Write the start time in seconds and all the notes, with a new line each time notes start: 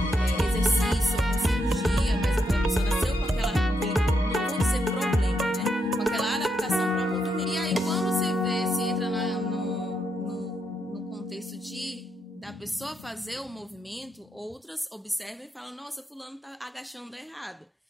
Already playing: F#3 C#4 D#4 B4 D#5 C#6
0.02 high conga
0.13 B1 F#4 G#4, cross-stick, shaker
0.27 shaker
0.37 F#1 F#3 A#3 C#4 F#4 A#4 F#5 A#5, kick, shaker
0.42 A#4
0.54 high conga
0.66 A#1, cross-stick, shaker
0.80 G#4, shaker
0.92 F#1, kick, cross-stick, low conga, shaker
1.18 F#1 A#4 C#5, high conga, low conga, shaker
1.33 shaker
1.42 G#1 G#3 B3 D#4 A#4 B4 G#5, kick, low conga, shaker
1.47 A#4
1.71 B4, high conga, shaker
1.85 F#1 A#4, kick, cross-stick, high conga, shaker
1.97 C#5, kick, shaker
2.12 high conga
2.23 G#1 B4, shaker
2.37 cross-stick, shaker
2.47 D#1 F#3 D#4 F4 A#4 F5 D#6, kick, shaker
2.52 A#4
2.64 A#4, high conga
2.76 F#1, cross-stick, shaker
2.91 A#4 C#5, shaker
3.02 D#1 C#5, kick, cross-stick, low conga, shaker
3.29 D#1 D#5, high conga, low conga, shaker
3.44 F5, shaker
3.53 F#3 C#4 D#4 F#4 B4 D#5 C#6, kick, shaker
3.58 B4
3.82 G#4, shaker
3.96 G#4, kick, cross-stick, shaker
4.08 A#4, kick, shaker
4.34 F#4 G#4, cross-stick, shaker
4.49 shaker
4.58 F#3 A#3 C#4 F#4 A#4 F#5, kick, shaker
4.63 A#4
4.87 cross-stick, shaker
5.01 G#4, shaker
5.13 kick, cross-stick, shaker
5.39 A#4 C#5, shaker
5.54 shaker
5.63 G#3 B3 D#4 A#4 B4 G#5 A#5, shaker
5.68 A#4
5.92 B4, shaker
6.06 A#4, cross-stick, shaker
6.18 C#5, shaker
6.45 B4, cross-stick, shaker
6.59 cross-stick, shaker
6.68 F#3 D#4 F#4 F5 D#6
6.73 A#4
7.71 F#3 A#3
7.76 C#4 F#4 A#4 F#5, snare, open hi-hat
7.81 A#4